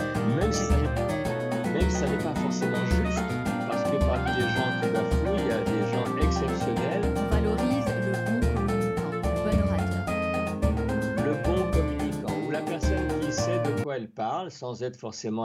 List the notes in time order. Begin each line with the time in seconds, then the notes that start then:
Already playing: A#2 C5
0.00 D#3 G4 D5 D#5
0.14 A#2 D#3 G3 D4 F4 G4 A#4 D5 D#5, pandeiro, tamborim, shaker, surdo
0.29 G4 D5 D#5, pandeiro, shaker
0.41 G3 D4 F4 A4, muted cavaquinho stroke, pandeiro, tamborim, shaker, surdo
0.54 A#2 G4 D5 D#5, pandeiro, shaker
0.69 A#2, pandeiro, shaker, surdo
0.84 G4 C5 D5 D#5, pandeiro, shaker
0.96 G3 D4 F4 G4 D5 D#5, pandeiro, tamborim, shaker
1.09 D#3 G4 C#5 D5 D#5, pandeiro, shaker
1.25 B2 A3 D#4 F4 A4 B4 D#5, pandeiro, tamborim, shaker, surdo
1.39 A4 B4 D#5, pandeiro, shaker
1.51 A3 D#4 F4 A4 B4 D#5, pandeiro, tamborim, shaker
1.64 F#3 A3 D#4 F4 B4, muted cavaquinho stroke, pandeiro, tamborim, shaker
1.80 F#3, pandeiro, shaker, surdo
1.94 A4 B4 D#5, pandeiro, tamborim, shaker
2.06 A3 D#4 F4 A4 B4 D#5, pandeiro, tamborim, shaker
2.19 B2 A4 B4 D#5, pandeiro, shaker
2.35 B2 F#3 A3 D#4 F4 A4 B4 D#5, pandeiro, tamborim, shaker, surdo
2.49 A4 B4 D#5, pandeiro, shaker
2.61 A3 D#4 F4 B4, muted cavaquinho stroke, pandeiro, tamborim, shaker
2.74 F#3 A4 B4 D#5, pandeiro, shaker
2.90 F#3 A3 D#4 F4, pandeiro, shaker, surdo
3.04 A4 B4 D#5, pandeiro, shaker
3.16 A3 D#4 F4 A4 B4 D#5 F5, pandeiro, tamborim, shaker
3.29 B2 A4 B4 D#5, pandeiro, shaker
3.45 A#2 G3 C4 D4 A#4 D5 G5, pandeiro, tamborim, shaker, surdo
3.60 A#4 D5 G5, pandeiro, shaker
3.71 G3 C4 D4 A#4 D5 G5, pandeiro, tamborim, shaker
3.84 F3 G3 C4 D4, muted cavaquinho stroke, pandeiro, tamborim, shaker
4.00 F3, pandeiro, shaker, surdo
4.14 A#4 D5 F5 G5, pandeiro, tamborim, shaker
4.26 G3 C4 D4 A#4 D5 G5, pandeiro, tamborim
4.39 A#2 A#4 D5 G5, pandeiro, shaker
4.55 A#2 F3 G3 C4 D4 A#4 D5 G5, pandeiro, tamborim, shaker, surdo
4.69 A#4 D5 G5, pandeiro, shaker
4.82 G3 C4 D4 A#4, muted cavaquinho stroke, pandeiro, tamborim, shaker
4.94 F3 A#4 D5 G5, pandeiro, shaker
5.10 F3 G3 C4 D4, pandeiro, shaker, surdo
5.25 A#4 D5 G5, pandeiro, shaker
5.37 G3 C4 D4 A#4 D5 G5, pandeiro, tamborim, shaker
5.50 A#2 A#4 D5 G5, pandeiro, shaker
5.65 A#2 G3 C4 D4 A#4 D5 G5, pandeiro, tamborim, shaker, surdo
5.80 A#4 D5 G5, pandeiro, shaker
5.92 G3 C4 D4 A#4 D5 G5, pandeiro, tamborim
6.05 F3 G3 C4 D4 G4, muted cavaquinho stroke, pandeiro, tamborim, shaker
6.21 F3, pandeiro, shaker, surdo
6.36 A#4 D5 G5, pandeiro, tamborim, shaker
6.47 G3 C4 D4 A4 A#4 D5 G5, pandeiro, tamborim, shaker
6.60 A#2 A#4 D5 G5, pandeiro, shaker
6.76 A#2 F3 D4 A#4 D5 G5, pandeiro, tamborim, shaker, surdo
6.90 D5 G5, pandeiro, shaker
7.03 G3 C4 D4 A#4, muted cavaquinho stroke, pandeiro, tamborim, surdo
7.15 F3 A#4 D5 G5, pandeiro, shaker
7.31 F3 G3 C4 D4, pandeiro, shaker, surdo
7.46 A#4 D5 G5, pandeiro, shaker
7.57 G3 C4 D4 A#4 D5 G5, pandeiro, tamborim, shaker
7.70 A#2 A#4 D5 G5, pandeiro, shaker
7.86 A#2 F3 A3 D4 C5, pandeiro, tamborim, shaker, surdo
8.02 pandeiro, shaker
8.14 pandeiro, tamborim, shaker
8.26 F3 A3 D4, pandeiro, tamborim, shaker
8.42 F2 A#2 A#4, pandeiro, shaker, surdo
8.56 G4, pandeiro, tamborim, shaker
8.68 F3 A3 D4 A4, pandeiro, tamborim, shaker
8.81 pandeiro, shaker
8.97 A#2 F3 A#4, pandeiro, tamborim, shaker, surdo
9.12 A4, pandeiro, shaker
9.23 F3 A3 D4 D5, pandeiro, tamborim, shaker, surdo
9.36 F3, pandeiro, shaker
9.52 F#2, pandeiro, shaker, surdo
9.66 pandeiro, shaker
9.78 F3 A3 D4 F5, pandeiro, tamborim, shaker
9.91 pandeiro, shaker
10.07 F2 D#3 G#3 C4 D#5, pandeiro, tamborim, shaker, surdo
10.22 pandeiro, shaker
10.33 D#3 G#3 C4, pandeiro, tamborim, shaker
10.45 D#3 G#3 C4, pandeiro, tamborim, shaker
10.62 A2 C3 D5, pandeiro, shaker, surdo
10.77 A#4, pandeiro, tamborim, shaker
10.88 D#3 G#3 C4 C5, pandeiro, tamborim, shaker
11.02 pandeiro, shaker
11.17 A#2 F3 G#3 D4 D5, pandeiro, tamborim, shaker, surdo
11.32 C5, pandeiro, shaker
11.43 F3 G#3 D4 D5, pandeiro, tamborim, shaker, surdo
11.57 F3, pandeiro, shaker
11.73 F2 D3, pandeiro, shaker, surdo
11.88 pandeiro, shaker
11.99 F3 G#3 D4, pandeiro, tamborim, shaker
12.12 pandeiro, shaker
12.28 D#3 A#3 D4 G4, pandeiro, tamborim, shaker, surdo
12.42 pandeiro, shaker
12.54 A#3 D4 G4, pandeiro, tamborim
12.67 A#3 D4 G4, pandeiro, tamborim, shaker
12.83 A#2 D#3 C5, pandeiro, shaker, surdo
12.97 pandeiro, tamborim, shaker
13.09 A#3 D4 G4 A#4, pandeiro, tamborim, shaker
13.22 C5, pandeiro, shaker
13.38 A#2 D#3 D5, pandeiro, tamborim, shaker, surdo
13.53 pandeiro, shaker
13.65 A#3 D4 G4 A#4, pandeiro, tamborim
13.77 A#2, pandeiro, shaker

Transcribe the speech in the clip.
Mmh, même, si ça même si ça n'est pas forcément juste, parce que parmi les gens qui bafouillent, il y a des gens exceptionnels. On valorise le bon communicant, le bon orateur. Le bon communicant, ou la personne qui sait de quoi elle parle, sans être forcément